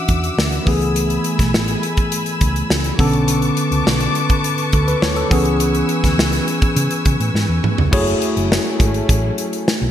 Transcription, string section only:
0.00 0.64 E5 medium
0.00 0.64 F#5 medium
0.00 0.64 D6 medium
0.00 2.95 E6 medium
0.66 2.96 A3 medium
0.66 2.96 G#5 medium
0.66 2.97 B5 medium
2.98 7.89 B4 medium
2.98 5.29 A5 medium
2.98 7.89 C#6 medium
2.98 5.29 D6 medium
5.31 7.90 G#5 medium
5.31 7.90 E6 medium
7.93 9.91 F#3 medium
7.93 9.91 A3 medium
7.93 9.91 C#4 medium
7.93 9.91 E4 medium
7.93 9.91 G#4 medium

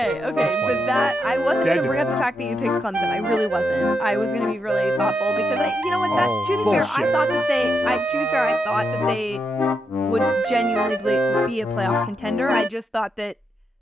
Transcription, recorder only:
0.06 0.13 A#4 medium
0.36 0.90 D#5 loud
0.94 1.24 D5 medium
1.22 2.10 C5 medium
2.94 3.22 G5 loud
3.23 3.38 F5 medium
3.37 3.48 D5 medium
3.49 4.34 C5 medium
4.69 4.96 C5 medium
4.99 5.58 D#5 medium
5.57 5.85 G5 medium
5.83 6.71 C6 medium
7.01 7.32 C5 medium
7.30 7.89 D5 loud
7.87 9.03 D#5 medium
10.19 10.46 C5 medium
10.45 10.77 F5 medium
10.76 10.89 D#5 medium
10.89 10.95 D5 medium
11.04 11.45 C5 medium
12.48 12.70 D5 medium
12.48 12.52 D#5 medium

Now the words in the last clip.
Okay, okay, This but that I wasn't gonna bring me. up the fact that you picked Clemson. I really wasn't. I was gonna be really thoughtful because I, you know what? That Oh, to be fair, I thought that they, I to be fair, I thought that they would genuinely be a playoff contender. I just thought that